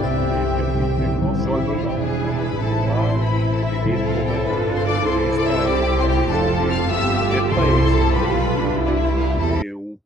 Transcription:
0.03 C2 C3 C4 G4 C5 E5 G5
0.11 C3
0.35 C3
0.43 C3
0.51 C3
0.59 C3
0.66 C3
0.74 C3
0.82 C3
0.90 C3
0.97 C3
1.05 C3
1.14 C3
1.22 C3
1.34 A1 C4 E4
1.45 D4 D5
1.56 E4 E5
1.76 F4 F5
1.87 G4 G5
1.97 E1 D4 E4 G#4 G#5
2.30 A4 A5
2.40 B4 B5
2.60 A1 C4 E4 A4 A5
2.91 B4 B5
3.02 C5 C6
3.23 E4 B4 B5
3.54 A4 A5
3.63 E4 E5
3.84 C2 C3 C4 E4 A4
3.94 E4 E5
4.04 F4 F5
4.25 G4 G5
4.35 A4 A5
4.45 G1 D4 F4 B4 B5
4.76 C5 C6
4.85 D5 D6
5.06 C2 C4 E4 C5 C6
5.37 D5 D6
5.47 E5 E6
5.68 G4 D5 D6
5.98 C5 C6
6.08 G4 G5
6.29 F1 D4 F4 A4 A5
6.60 C4
6.70 F5 F6
6.89 G1 B3 F4 G4 E5 E6
7.21 A3
7.31 D5 D6
7.51 C2 C3 G3 E4 A4 C5 C6
7.93 A4 A5
8.13 B1 G3 F4 G4 B4 B5
8.35 F4
8.55 D4
8.76 C2 G3 E4
8.85 D4 D5
8.96 E4 E5
9.18 F4 F5
9.28 G4 G5
9.39 E2 G3 C4 A4 A5

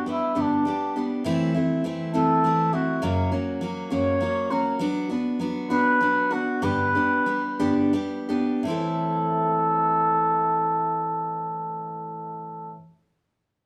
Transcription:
0.06 G3 B3 D4 G4
0.11 E4
0.35 G2 D3 G3 B3 D4 G4
0.41 D4
0.65 G3 B3 D4 G4
0.96 G3 B3 D4 G4
1.24 A2 E3 A3 C4 E4
1.54 A3 C4 E4
1.84 E3 A3 C4 E4
2.14 A2 E3 A3 C4 E4 A4
2.44 E3 A3 C4 E4
2.73 A3 C4 E4 F#4
3.02 F#2 C#3 F#3 A#3 C#4 F#4
3.32 F#3 A#3 C#4 F#4
3.61 F#3 A#3 C#4 F#4
3.90 F#2 C#3 F#3 A#3 C#4 F#4 C#5
4.20 F#3 A#3 C#4 F#4
4.50 F#3 A#3 C#4 F#4 A#4
4.79 F#3 B3 D4 F#4
5.10 B3 D4 F#4
5.39 F#3 B3 D4 F#4
5.70 F#3 B3 D4 F#4 B4
6.01 F#3 B3 D4 F#4
6.31 B3 D4 F#4
6.62 G2 D3 G3 B3 D4 G4 B4
6.95 G3 B3 D4 G4
7.26 G3 B3 D4 G4
7.60 G2 D3 G3 B3 D4 G4
7.93 G3 B3 D4 G4
8.29 G3 B3 D4 G4
8.63 A2 E3 C4 A4
8.68 E4 A4

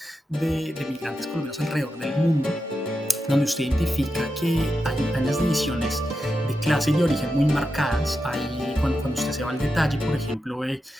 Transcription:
0.33 E3 A#3 D4 G4
0.76 E3 A#3 D4 G4
1.02 A#3 D4 G4
1.17 E3 A#3 D4 G4
1.60 E3 A#3 D4 G4
2.02 A2 E3 G3 C#4 E4 A4
2.44 A2 E3 G3 C#4 E4 A4
2.70 G3 C#4 E4 A4
2.86 A2 E3 G3 C#4 E4 A4
3.29 A2 E3 G3 C#4 E4 A4
3.70 D2 D3 A3 D4 F4 A4
4.03 A4
4.14 D3 A3 D4 F4 A4 C5
4.46 A#4
4.55 A1 D3 A3 D4 F4 A4
4.60 A4
4.85 C5
4.96 D3 A3 D4 F4 A4
5.24 D4 F4 A4 D5
5.39 D2 D3 A3 D4 F4 A4
5.81 D3 A3 D4 F4 A4 D5
6.10 C5
6.23 A1 D3 A3 D4 F4 A4
6.66 D3 A3 D4 F4 A4 D5
6.92 D4 F4 A4 C5
7.07 G1 D3 G3 A#3 D4 G4 E5
7.49 D3 G3 A#3 D4 G4
7.78 D5
7.91 D2 D3 G3 A#3 D4 G4
8.33 D3 G3 A#3 D4 G4
8.59 A#3 D4 G4
8.75 D2 D3 A3 D4 F4 A4
9.17 D3 A3 D4 F4 A4
9.59 A1 D3 A3 D4 F4 A4
10.00 D3 A3 D4 F4 A4
10.28 D4 F4 A4

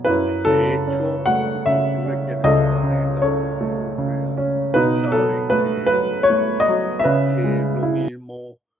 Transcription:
Already playing: A4 D#5
0.05 F#2 E4 B4
0.45 C#3 A4
0.87 C#4
1.26 A3 F#5
1.66 C#3 E5
2.06 C#4
2.44 C#2 A4 D#5
2.83 C#3
3.22 C#4 A4 C#5
3.61 A3
3.98 C#3
4.37 C#4
4.74 B2 D#4 B4
5.12 F#3 A4
5.50 A3 B4
5.87 F#3 B4
6.23 C#5
6.30 A3
6.60 D#5
6.68 F#3
6.99 E5
7.04 C#3 B4
7.44 G#3
7.83 E4

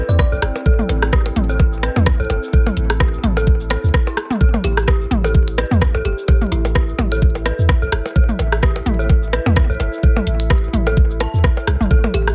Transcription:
Already playing: C4 E4 A4
0.09 E2 D5, cabasa
0.19 D5, kick, cross-stick, percussion blips
0.32 A1 A4, cabasa
0.42 G1, cross-stick, closed hi-hat, claves
0.56 percussion blips, cabasa
0.66 A1 A4, kick
0.79 mid tom, cabasa
0.89 A1, closed hi-hat, percussion blips
1.02 cross-stick, cabasa
1.13 G4, kick, cross-stick
1.26 percussion blips, cabasa, claves
1.36 A1, closed hi-hat, mid tom
1.49 A4, cabasa
1.60 kick, percussion blips
1.73 cabasa
1.83 B4, cross-stick, closed hi-hat
1.96 E2, mid tom, percussion blips, cabasa
2.06 kick, cross-stick, claves
2.20 A1 A4, cabasa
2.30 G1, closed hi-hat, percussion blips
2.43 cabasa
2.53 A1 A4, kick
2.67 mid tom, percussion blips, cabasa
2.77 A1, closed hi-hat
2.90 cross-stick, cabasa, claves
3.00 G4, kick, cross-stick, percussion blips
3.14 cabasa
3.24 A1, closed hi-hat, mid tom
3.37 A4, percussion blips, cabasa
3.47 kick
3.60 cabasa
3.70 A4, cross-stick, closed hi-hat, percussion blips, claves
3.84 D2, cabasa
3.94 kick, cross-stick
4.07 E4, percussion blips, cabasa
4.17 cross-stick, closed hi-hat
4.30 mid tom, cabasa
4.41 A1 A4, kick
4.54 mid tom, percussion blips, cabasa
4.64 A1 G4, closed hi-hat, claves
4.77 cross-stick, cabasa
4.88 G4, kick, cross-stick, percussion blips
5.01 cabasa
5.11 A1, closed hi-hat, mid tom
5.24 A4 E5, percussion blips, cabasa
5.35 kick
5.48 cabasa, claves
5.58 B4, cross-stick, closed hi-hat, percussion blips
5.71 E2, mid tom, cabasa
5.81 kick, cross-stick
5.95 A1 A4, percussion blips, cabasa
6.05 G1 G4, closed hi-hat
6.18 cabasa
6.28 A1 A4, kick, percussion blips, claves
6.42 mid tom, cabasa
6.52 A1 E4, closed hi-hat
6.65 percussion blips, cabasa
6.75 G4, kick, cross-stick
6.89 cabasa
6.99 A1, closed hi-hat, mid tom, percussion blips
7.12 A4, cabasa, claves
7.22 kick
7.35 percussion blips, cabasa
7.46 B4, cross-stick, closed hi-hat
7.59 E2, cabasa
7.69 kick, cross-stick, percussion blips
7.82 A1 A4, cabasa
7.92 G1, cross-stick, closed hi-hat, claves
8.06 percussion blips, cabasa
8.16 A1 A4, kick
8.29 mid tom, cabasa
8.39 A1, closed hi-hat, percussion blips
8.52 cross-stick, cabasa
8.63 G4, kick, cross-stick
8.76 percussion blips, cabasa, claves
8.86 A1, closed hi-hat, mid tom
8.99 A4, cabasa
9.09 kick, percussion blips
9.23 cabasa
9.33 B4, cross-stick, closed hi-hat
9.46 E2, mid tom, percussion blips, cabasa
9.56 kick, cross-stick, claves
9.70 A1 A4, cabasa
9.80 G1, closed hi-hat, percussion blips
9.93 cabasa
10.03 A1 A4, kick
10.17 mid tom, percussion blips, cabasa
10.27 A1, closed hi-hat
10.40 cabasa, claves
10.50 G4, kick, cross-stick, percussion blips
10.64 cabasa
10.73 A1, closed hi-hat, mid tom
10.87 A4, percussion blips, cabasa
10.97 kick
11.10 cabasa
11.20 A5, cross-stick, closed hi-hat, percussion blips, claves
11.34 E2, cabasa
11.44 kick, cross-stick
11.57 A4, percussion blips, cabasa
11.67 C2, cross-stick, closed hi-hat
11.81 G1, mid tom, cabasa
11.91 A1 A4, kick
12.04 mid tom, percussion blips, cabasa
12.14 A1 G4, closed hi-hat, claves
12.28 cross-stick, cabasa

